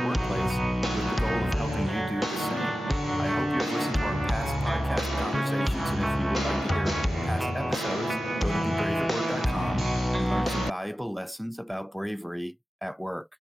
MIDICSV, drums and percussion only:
0, 0, Header, 1, 2, 480
1, 0, Start_track
1, 0, Key_signature, 3, "major"
1, 0, Tempo, 688073
1, 1072, Time_signature, 4, 2, 24, 8
1, 7463, End_track
2, 0, Start_track
2, 0, Title_t, "Drums"
2, 103, Note_on_c, 9, 36, 104
2, 105, Note_on_c, 9, 46, 47
2, 173, Note_off_c, 9, 36, 0
2, 174, Note_off_c, 9, 46, 0
2, 580, Note_on_c, 9, 38, 103
2, 580, Note_on_c, 9, 46, 46
2, 649, Note_off_c, 9, 46, 0
2, 650, Note_off_c, 9, 38, 0
2, 821, Note_on_c, 9, 36, 80
2, 890, Note_off_c, 9, 36, 0
2, 1062, Note_on_c, 9, 46, 49
2, 1063, Note_on_c, 9, 36, 100
2, 1132, Note_off_c, 9, 46, 0
2, 1133, Note_off_c, 9, 36, 0
2, 1548, Note_on_c, 9, 46, 50
2, 1549, Note_on_c, 9, 38, 107
2, 1618, Note_off_c, 9, 46, 0
2, 1619, Note_off_c, 9, 38, 0
2, 2027, Note_on_c, 9, 36, 105
2, 2033, Note_on_c, 9, 46, 53
2, 2097, Note_off_c, 9, 36, 0
2, 2102, Note_off_c, 9, 46, 0
2, 2512, Note_on_c, 9, 38, 107
2, 2512, Note_on_c, 9, 46, 50
2, 2581, Note_off_c, 9, 46, 0
2, 2582, Note_off_c, 9, 38, 0
2, 2751, Note_on_c, 9, 36, 84
2, 2821, Note_off_c, 9, 36, 0
2, 2993, Note_on_c, 9, 36, 99
2, 2994, Note_on_c, 9, 46, 47
2, 3063, Note_off_c, 9, 36, 0
2, 3064, Note_off_c, 9, 46, 0
2, 3470, Note_on_c, 9, 46, 47
2, 3471, Note_on_c, 9, 38, 108
2, 3540, Note_off_c, 9, 46, 0
2, 3541, Note_off_c, 9, 38, 0
2, 3953, Note_on_c, 9, 36, 104
2, 3955, Note_on_c, 9, 46, 48
2, 4023, Note_off_c, 9, 36, 0
2, 4025, Note_off_c, 9, 46, 0
2, 4429, Note_on_c, 9, 38, 56
2, 4499, Note_off_c, 9, 38, 0
2, 4669, Note_on_c, 9, 45, 78
2, 4739, Note_off_c, 9, 45, 0
2, 4795, Note_on_c, 9, 38, 75
2, 4865, Note_off_c, 9, 38, 0
2, 4907, Note_on_c, 9, 46, 44
2, 4912, Note_on_c, 9, 36, 107
2, 4977, Note_off_c, 9, 46, 0
2, 4981, Note_off_c, 9, 36, 0
2, 5389, Note_on_c, 9, 38, 100
2, 5389, Note_on_c, 9, 46, 47
2, 5459, Note_off_c, 9, 38, 0
2, 5459, Note_off_c, 9, 46, 0
2, 5866, Note_on_c, 9, 46, 48
2, 5870, Note_on_c, 9, 36, 98
2, 5936, Note_off_c, 9, 46, 0
2, 5940, Note_off_c, 9, 36, 0
2, 6344, Note_on_c, 9, 46, 50
2, 6345, Note_on_c, 9, 38, 98
2, 6414, Note_off_c, 9, 38, 0
2, 6414, Note_off_c, 9, 46, 0
2, 6586, Note_on_c, 9, 36, 100
2, 6656, Note_off_c, 9, 36, 0
2, 6824, Note_on_c, 9, 46, 48
2, 6894, Note_off_c, 9, 46, 0
2, 7298, Note_on_c, 9, 46, 52
2, 7299, Note_on_c, 9, 38, 108
2, 7368, Note_off_c, 9, 38, 0
2, 7368, Note_off_c, 9, 46, 0
2, 7463, End_track
0, 0, End_of_file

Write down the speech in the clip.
workplace with the goal of helping you do the same. I hope you have listened to our past podcast conversations. And if you would like to hear past episodes, go to bebraveatwork.com and learn some valuable lessons about bravery at work.